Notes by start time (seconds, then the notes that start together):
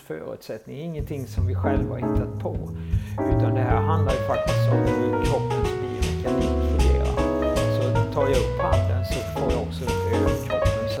0.99 G#2
1.37 F#2
1.63 A3 C#4 D#4 G#4
1.76 B2
2.02 A3 C#4 D#4 G#4
2.15 G#2
2.54 E2
2.92 G#2
3.18 C#4 D#4 E4 G4
3.31 A2
3.70 G2 A4
4.08 G#2 C#5, brush sweep, snare
4.33 D#5, muted upright bass stroke
4.46 A#2 C#5, snare, hi-hat pedal
4.71 A#3 B3 D#4 F#4
4.85 G#2 B4, brush sweep, snare
5.13 A#4
5.23 B2, snare, hi-hat pedal
5.50 G#4, snare
5.62 G#2 F#4, brush sweep, snare
6.00 E2, snare, hi-hat pedal
6.25 B3 C4 E4 F#4, muted upright bass stroke, snare
6.39 D2, brush sweep, snare
6.78 C2 G#4, snare, hi-hat pedal
7.04 snare
7.17 C#2 B3 D#4 E4 G#4 C#5, brush sweep, snare
7.42 D#5
7.55 A1 C#5, snare, hi-hat pedal
7.81 snare
7.94 G#1 A#4, brush sweep, snare
8.21 B4
8.33 B1, snare, hi-hat pedal
8.59 C#5
8.71 F#2 E5, brush sweep, snare
9.10 D#2, snare, hi-hat pedal
9.35 A#3 C#4 E4 G#4, snare
9.49 E2, brush sweep, snare
9.87 F#2 A#4, snare, hi-hat pedal
10.12 A#3 C#4 D#4 G#4, snare
10.26 B2 C#5, brush sweep, snare
10.50 D#5, muted upright bass stroke
10.62 G#2 C#5, snare, hi-hat pedal
10.90 snare